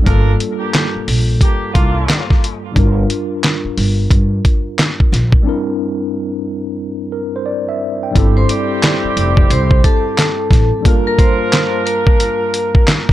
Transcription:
0.02 tine electric piano G2 G3 A#3
0.06 upright bass G1, horn section D4 F4 A#4, tine electric piano F4 A4, kick, closed hi-hat
0.40 closed hi-hat
0.59 horn section A#3 D4 G4
0.74 snare, clap, closed hi-hat
0.95 muted upright bass stroke
1.08 upright bass A#1, open hi-hat
1.41 horn section A#3 D4 G4, kick, closed hi-hat
1.74 upright bass C2, horn section A#3 D4 F4, kick, closed hi-hat
2.09 snare, clap, closed hi-hat
2.30 kick, snare
2.44 closed hi-hat
2.72 tine electric piano G2 G3 D4
2.76 upright bass G1, tine electric piano E4 A#4, kick, closed hi-hat
2.84 tine electric piano F4
3.10 closed hi-hat
3.43 snare, clap, closed hi-hat
3.65 muted upright bass stroke
3.77 upright bass G1, open hi-hat
4.11 upright bass G2, kick, closed hi-hat
4.45 kick, closed hi-hat
4.79 snare, clap, closed hi-hat
5.00 kick
5.12 upright bass A#1, snare, closed hi-hat
5.32 kick
5.42 tine electric piano G2 G3 C4
5.46 tine electric piano D4 E4 A#4
7.12 tine electric piano A#4
7.36 tine electric piano C5
7.46 tine electric piano D5
7.69 tine electric piano E5
8.03 tine electric piano G5
8.11 tine electric piano G2 G3 C4
8.16 upright bass G1, horn section C4 E4 G4, tine electric piano E4 A4, kick, closed hi-hat
8.37 vibraphone C5 C6
8.49 vibraphone D5 D6, closed hi-hat
8.83 snare, clap, closed hi-hat
9.04 muted upright bass stroke
9.17 upright bass F1, vibraphone D5 D6, closed hi-hat
9.37 kick
9.50 upright bass C2, vibraphone C5 C6, closed hi-hat
9.71 kick
9.84 vibraphone A4 A5, kick, closed hi-hat
10.18 snare, clap, closed hi-hat
10.51 upright bass A1, kick, snare, closed hi-hat
10.81 tine electric piano G2 G3 A#3
10.85 horn section D4 F4 A#4, tine electric piano F4 A#4, kick, closed hi-hat
11.07 vibraphone A#4 A#5
11.18 vibraphone C5 C6, kick, closed hi-hat
11.52 snare, clap, closed hi-hat
11.85 vibraphone A#4 A#5, closed hi-hat
12.07 kick
12.20 closed hi-hat
12.54 closed hi-hat
12.75 kick
12.88 snare, clap, closed hi-hat
13.09 kick, snare

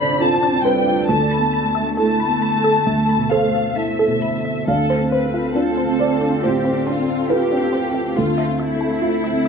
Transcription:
Already playing: felt piano A2 C3 C4 F4 A4 C5 D5, cello D4, ambient pad D4 A4 D5, violin section B5
0.20 cello C4, felt piano F4, synth pluck A4, violin section A5
0.43 synth pluck D4
0.50 felt piano C4
0.64 cello G3, felt piano B4, synth pluck C5, violin section G5
0.79 felt piano A4
0.87 synth pluck F4
1.07 felt piano D2 A4, cello A3, ambient pad A3 A4, synth pluck A4, violin section A5
1.31 synth pluck B5
1.38 felt piano B3
1.53 synth pluck B5
1.68 felt piano A4
1.75 synth pluck E5
1.97 felt piano E4, synth pluck A4, violin section A5
2.20 synth pluck B5
2.27 felt piano B3
2.42 synth pluck B5
2.57 felt piano A4
2.64 synth pluck A4
2.86 felt piano D2, synth pluck E5
3.09 synth pluck B5
3.17 felt piano B2
3.30 synth pluck A4, felt piano C5, violin section F5
3.45 felt piano A4
3.75 felt piano E4, violin section E5, synth pluck A5
3.99 synth pluck A4
4.06 felt piano B2
4.22 synth pluck B5
4.38 felt piano A4
4.45 synth pluck E5
4.67 felt piano D2 F5, ambient pad C4 A4 F5, cello C4, synth pluck D4, violin section A4
4.90 synth pluck C5
4.98 felt piano C4
5.12 violin section B4, synth pluck C5
5.26 felt piano A4
5.34 synth pluck F4
5.55 synth pluck D4, felt piano F4, violin section A4
5.77 synth pluck C5
5.85 felt piano C4
5.99 synth pluck C5, felt piano D5
6.15 felt piano A4
6.21 synth pluck D4
6.43 felt piano A2 C5, synth pluck F4, violin section G4
6.65 synth pluck C5
6.73 felt piano C4
6.86 synth pluck D4, violin section F4
7.02 felt piano A4
7.29 felt piano F4 B4, violin section G4, synth pluck A4
7.52 synth pluck D4
7.59 felt piano C4
7.73 synth pluck C5
7.89 felt piano A4
7.94 synth pluck F4
8.15 felt piano D2 A4, cello A3, ambient pad C4 A4 E5, synth pluck F4, violin section F4
8.38 synth pluck E5
8.46 felt piano C4
8.59 violin section E4, synth pluck E5
8.75 felt piano A4
8.81 synth pluck A4
9.02 felt piano E4, synth pluck F4
9.24 synth pluck E5
9.33 felt piano C4
9.45 synth pluck E5

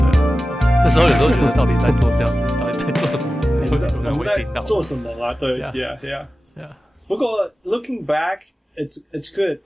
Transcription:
Already playing: analog synth pad C5 F5 G5
0.13 tine electric piano F3 A#3 C4 D4 A4, soft synth lead D5, analog synth pad A5 D6, kick, closed hi-hat, cabasa
0.39 closed hi-hat, cabasa
0.60 fretless electric bass A#1, soft synth lead F5, closed hi-hat
0.85 tine electric piano F3 A#3 C4 D4 A4, closed hi-hat, cabasa
1.08 snare, closed hi-hat, cabasa
1.33 closed hi-hat, cabasa
1.54 fretless electric bass A#1, tine electric piano F3 A#3 C4 D4 A4
1.80 closed hi-hat, cabasa
2.01 tine electric piano F3 A#3 C4 D4 G4, soft synth lead D5, kick, closed hi-hat, cabasa
2.26 closed hi-hat, cabasa
2.49 closed hi-hat
2.72 tine electric piano F3 A#3 C4 D4 A4, closed hi-hat, cabasa
2.95 snare, closed hi-hat, cabasa
3.19 tine electric piano D#3 A#3 C4 D4 G4, closed hi-hat, cabasa
3.42 fretless electric bass C2, soft synth lead A#4, analog synth pad G5 D#6, closed hi-hat
3.67 fretless electric bass A#1, closed hi-hat, cabasa
3.82 soft synth lead D5
3.88 tine electric piano D#3 A#3 C4 D4 G4, soft synth lead C5, kick, closed hi-hat, cabasa
4.14 closed hi-hat, cabasa
4.36 fretless electric bass C2, closed hi-hat
4.59 tine electric piano D#3 A#3 C4 D4 G4, closed hi-hat, cabasa
4.83 snare, closed hi-hat, cabasa
5.08 closed hi-hat, cabasa
5.29 fretless electric bass C2, tine electric piano D#3 A#3 C4 D4 G4, kick, closed hi-hat
5.55 closed hi-hat, cabasa
5.76 tine electric piano D#3 A#3 C4 D4 F4, kick, closed hi-hat, cabasa
6.02 snare, closed hi-hat, cabasa
6.24 kick, closed hi-hat
6.47 tine electric piano D#3 A#3 C4 D4 G4, closed hi-hat, cabasa
6.71 snare, closed hi-hat, cabasa
6.94 fretless electric bass D#2, tine electric piano D#3 A#3 C4 D4 G4, closed hi-hat, cabasa
7.17 fretless electric bass G1, kick, closed hi-hat
7.42 closed hi-hat, cabasa

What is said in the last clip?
对啊，我那时候有时候觉得，到底在做这样子， 到底在做什么的？有有人会听到做什么啊？对，Yeah，Yeah，Yeah。不过，Looking back，it's it's good。